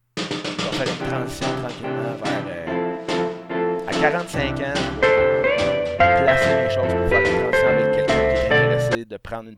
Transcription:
0.17 snare medium
0.31 snare medium
0.44 snare medium
0.58 snare medium
0.72 snare medium
0.86 snare medium
1.00 1.22 C3 medium
1.00 1.23 E3 medium
1.00 1.23 D4 medium
1.00 1.23 G4 medium
1.00 brush sweep soft
1.41 1.53 C3 medium
1.41 1.54 E3 medium
1.41 1.54 D4 medium
1.41 1.54 G4 medium
1.41 snare medium
1.41 hi-hat pedal medium
1.69 snare soft
1.83 2.06 C3 medium
1.83 2.06 E3 medium
1.83 2.06 D4 medium
1.83 2.06 G4 medium
1.83 brush sweep soft
2.24 2.37 C3 medium
2.24 2.37 E3 medium
2.24 2.37 D4 medium
2.24 2.37 G4 medium
2.24 snare medium
2.24 hi-hat pedal medium
2.66 2.89 F3 soft
2.66 2.89 C4 medium
2.66 2.90 E4 medium
2.66 2.90 A4 medium
2.66 brush sweep medium
3.08 3.20 F3 medium
3.08 3.21 C4 medium
3.08 3.21 E4 medium
3.08 3.21 A4 medium
3.08 snare medium
3.08 hi-hat pedal medium
3.49 3.72 F3 medium
3.49 3.73 C4 medium
3.49 3.73 E4 medium
3.49 3.73 A4 medium
3.49 brush sweep medium
3.91 4.04 F3 medium
3.91 4.04 C4 medium
3.91 4.04 E4 medium
3.91 4.04 A4 medium
3.91 snare medium
3.91 hi-hat pedal soft
4.19 snare soft
4.33 5.00 C2 medium
4.33 4.56 C3 medium
4.33 4.56 E3 medium
4.33 4.56 D4 medium
4.33 4.56 G4 medium
4.33 brush sweep medium
4.74 4.87 C3 medium
4.74 4.87 E3 medium
4.74 4.87 D4 medium
4.74 4.87 G4 medium
4.74 snare medium
4.74 hi-hat pedal medium
5.02 5.42 A4 medium
5.02 5.45 C5 loud
5.02 snare soft
5.16 5.52 D2 medium
5.16 5.39 C3 medium
5.16 5.39 E3 medium
5.16 5.39 D4 medium
5.16 5.39 G4 medium
5.16 brush sweep soft
5.44 5.97 B4 medium
5.44 6.00 D5 medium
5.58 5.94 E2 medium
5.58 5.70 C3 medium
5.58 5.70 E3 medium
5.58 5.71 D4 medium
5.58 5.71 G4 medium
5.58 snare medium
5.58 hi-hat pedal medium
5.85 snare soft
5.98 6.33 F2 medium
5.98 6.22 F3 medium
5.98 6.22 C4 medium
5.98 6.22 E4 medium
5.98 6.22 A4 medium
5.98 6.26 C5 medium
5.98 6.27 F5 loud
5.98 brush sweep soft
6.28 7.07 C5 medium
6.28 7.07 E5 loud
6.41 6.77 G2 medium
6.41 6.53 F3 medium
6.41 6.53 C4 medium
6.41 6.54 E4 medium
6.41 6.54 A4 medium
6.41 snare medium
6.41 hi-hat pedal medium
6.83 7.19 F2 medium
6.83 7.06 F3 medium
6.83 7.06 C4 medium
6.83 7.06 E4 medium
6.83 7.06 A4 medium
6.83 brush sweep soft
7.11 7.50 G4 medium
7.11 7.53 B4 medium
7.24 7.60 E2 medium
7.24 7.37 F3 medium
7.24 7.37 C4 medium
7.24 7.37 E4 medium
7.24 7.37 A4 medium
7.24 snare medium
7.24 hi-hat pedal medium
7.53 8.05 A4 medium
7.53 8.08 C5 medium
7.66 8.00 D2 medium
7.66 7.88 D3 medium
7.66 7.89 A3 medium
7.66 7.89 C4 medium
7.66 7.89 F#4 medium
7.66 7.89 A4 medium
7.66 brush sweep medium
8.07 8.44 C2 medium
8.07 8.19 D3 medium
8.07 8.20 A3 medium
8.07 8.20 C4 medium
8.07 8.20 F#4 medium
8.07 8.20 A4 medium
8.07 8.48 C5 medium
8.07 8.51 E5 medium
8.07 snare medium
8.07 hi-hat pedal medium
8.35 snare soft
8.49 8.86 B1 medium
8.49 8.72 D3 medium
8.49 8.72 A3 medium
8.49 8.72 C4 medium
8.49 8.73 F#4 medium
8.49 8.89 A4 medium
8.49 8.73 A4 medium
8.49 8.93 D5 loud
8.49 brush sweep soft
8.91 8.95 A1 medium
8.91 8.95 D3 medium
8.91 8.95 A3 medium
8.91 8.95 C4 medium
8.91 snare medium
8.91 hi-hat pedal medium

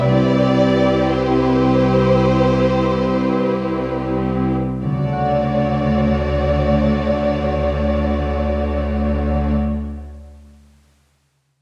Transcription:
0.00 4.52 C2 soft
0.00 3.77 C3 soft
0.00 3.82 C4 soft
0.00 3.86 E4 soft
0.00 4.51 G4 soft
0.00 1.08 D5 medium
0.00 3.91 B5 soft
0.04 4.52 C4 soft
0.04 4.52 E4 soft
0.04 4.56 B4 soft
1.11 4.15 C5 medium
4.82 9.55 D2 soft
4.82 9.55 D3 soft
4.82 9.56 D3 soft
4.82 9.55 A3 soft
4.82 9.54 F#4 soft
4.82 9.55 C#5 soft
4.82 9.54 D5 soft
4.91 9.63 C#3 soft
4.98 9.70 F#4 soft
5.05 9.77 A4 soft
5.12 9.84 F#5 soft

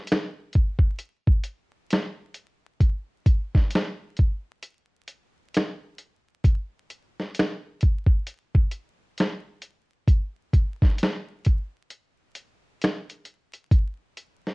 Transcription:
0.07 closed hi-hat medium
0.12 finger snap medium
0.12 snare loud
0.53 kick medium
0.53 closed hi-hat medium
0.79 kick medium
0.99 closed hi-hat medium
1.27 kick medium
1.44 closed hi-hat medium
1.90 finger snap medium
1.90 snare medium
1.90 closed hi-hat medium
2.34 closed hi-hat medium
2.80 kick medium
2.80 closed hi-hat medium
3.26 kick medium
3.26 closed hi-hat medium
3.55 kick loud
3.55 snare soft
3.71 closed hi-hat medium
3.75 finger snap medium
3.75 snare loud
4.17 kick medium
4.17 closed hi-hat medium
4.63 closed hi-hat medium
5.08 closed hi-hat medium
5.54 finger snap medium
5.54 snare medium
5.54 closed hi-hat medium
5.98 closed hi-hat medium
6.44 kick loud
6.44 closed hi-hat medium
6.90 closed hi-hat medium
7.20 snare soft
7.35 closed hi-hat medium
7.39 finger snap medium
7.39 snare loud
7.81 kick medium
7.81 closed hi-hat medium
8.06 kick medium
8.27 closed hi-hat medium
8.55 kick medium
8.71 closed hi-hat medium
9.18 finger snap medium
9.18 snare medium
9.18 closed hi-hat medium
9.62 closed hi-hat medium
10.08 kick loud
10.08 closed hi-hat medium
10.53 kick medium
10.53 closed hi-hat medium
10.82 kick medium
10.82 snare soft
10.98 closed hi-hat medium
11.03 finger snap medium
11.03 snare loud
11.45 kick medium
11.45 closed hi-hat medium
11.90 closed hi-hat medium
12.35 closed hi-hat medium
12.82 finger snap medium
12.82 snare medium
12.82 closed hi-hat medium
13.10 closed hi-hat soft
13.25 closed hi-hat medium
13.53 closed hi-hat soft
13.71 kick loud
13.71 closed hi-hat medium
14.17 closed hi-hat medium
14.47 snare soft

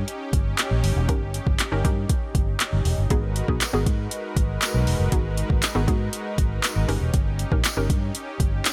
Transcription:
0.00 0.25 C#4 medium
0.00 3.07 C#4 medium
0.00 0.25 D#4 medium
0.00 8.72 D#4 medium
0.00 0.25 G4 medium
0.00 3.07 G4 loud
0.00 0.25 A#4 loud
0.08 closed hi-hat medium
0.33 0.53 G1 loud
0.33 kick loud
0.33 closed hi-hat medium
0.58 clap loud
0.58 closed hi-hat medium
0.71 0.81 A#1 medium
0.84 0.93 G1 loud
0.84 open hi-hat medium
0.96 1.09 E1 loud
1.09 1.38 G1 loud
1.09 1.43 C#4 medium
1.09 1.43 D#4 medium
1.09 1.43 G4 medium
1.09 1.43 A#4 loud
1.09 kick loud
1.09 closed hi-hat medium
1.34 closed hi-hat medium
1.47 1.56 G1 loud
1.47 kick loud
1.59 clap loud
1.59 closed hi-hat medium
1.72 1.82 G1 medium
1.72 1.79 C#4 medium
1.72 1.79 D#4 medium
1.72 1.79 G4 medium
1.72 1.79 A#4 loud
1.84 2.04 G2 loud
1.84 2.39 C#4 medium
1.84 2.39 D#4 medium
1.84 2.39 G4 medium
1.84 2.39 A#4 loud
1.84 kick medium
1.84 closed hi-hat medium
2.09 kick loud
2.09 closed hi-hat medium
2.35 2.54 G1 loud
2.35 kick loud
2.35 closed hi-hat medium
2.60 clap loud
2.60 closed hi-hat loud
2.73 2.83 G1 medium
2.85 2.95 E1 medium
2.85 open hi-hat medium
2.98 3.08 G1 medium
3.10 3.40 G#1 loud
3.10 6.85 G#3 medium
3.10 3.31 B3 medium
3.10 3.31 D#4 medium
3.10 6.85 F#4 medium
3.10 3.31 F#4 medium
3.10 3.31 G#4 loud
3.10 6.85 A#4 medium
3.10 6.85 B4 loud
3.10 kick loud
3.10 closed hi-hat medium
3.36 closed hi-hat medium
3.48 3.58 B1 medium
3.48 3.62 B3 medium
3.48 3.62 D#4 medium
3.48 3.62 F#4 medium
3.48 3.62 G#4 loud
3.48 kick medium
3.61 clap loud
3.61 closed hi-hat medium
3.61 tambourine medium
3.73 3.83 G#1 loud
3.73 4.28 B3 loud
3.73 4.28 D#4 medium
3.73 4.28 F#4 medium
3.73 4.29 G#4 loud
3.86 4.06 G#2 loud
3.86 kick medium
3.86 closed hi-hat medium
4.11 closed hi-hat medium
4.36 4.56 G#1 loud
4.36 kick loud
4.36 closed hi-hat medium
4.62 clap loud
4.62 closed hi-hat medium
4.62 tambourine medium
4.74 4.84 B1 medium
4.87 4.97 E1 medium
4.87 open hi-hat medium
5.00 5.09 F#1 medium
5.12 5.46 B3 medium
5.12 5.47 D#4 medium
5.12 5.47 F#4 medium
5.12 5.47 G#4 loud
5.12 kick loud
5.12 closed hi-hat medium
5.37 closed hi-hat medium
5.50 5.60 G#1 medium
5.50 kick loud
5.62 clap loud
5.62 closed hi-hat loud
5.62 tambourine medium
5.75 5.85 G#1 medium
5.75 5.82 B3 medium
5.75 5.82 D#4 medium
5.75 5.82 F#4 medium
5.75 5.82 G#4 loud
5.88 6.08 G#2 loud
5.88 6.43 B3 medium
5.88 6.43 D#4 medium
5.88 6.43 F#4 medium
5.88 6.43 G#4 loud
5.88 kick medium
5.88 closed hi-hat medium
6.13 closed hi-hat medium
6.38 6.58 G#1 loud
6.38 kick loud
6.38 closed hi-hat medium
6.63 clap loud
6.63 closed hi-hat loud
6.63 tambourine medium
6.76 6.86 G#1 medium
6.88 6.98 G1 loud
6.88 7.39 C#4 medium
6.88 8.72 C#4 medium
6.88 7.39 D#4 medium
6.88 7.39 G4 medium
6.88 8.72 G4 loud
6.88 7.39 A#4 loud
6.88 open hi-hat medium
7.01 7.11 E1 medium
7.14 7.43 G1 loud
7.14 kick loud
7.14 closed hi-hat medium
7.39 closed hi-hat medium
7.52 7.61 A#1 medium
7.52 7.65 C#4 medium
7.52 7.65 D#4 medium
7.52 7.66 G4 medium
7.52 7.66 A#4 medium
7.52 kick loud
7.64 clap loud
7.64 closed hi-hat medium
7.64 tambourine medium
7.77 7.87 G1 loud
7.77 8.32 C#4 medium
7.77 8.32 D#4 medium
7.77 8.32 G4 medium
7.77 8.32 A#4 loud
7.90 8.09 G2 loud
7.90 kick medium
7.90 closed hi-hat medium
8.15 closed hi-hat medium
8.40 8.60 G1 loud
8.40 kick loud
8.40 closed hi-hat medium
8.65 clap loud
8.65 closed hi-hat loud
8.65 tambourine medium

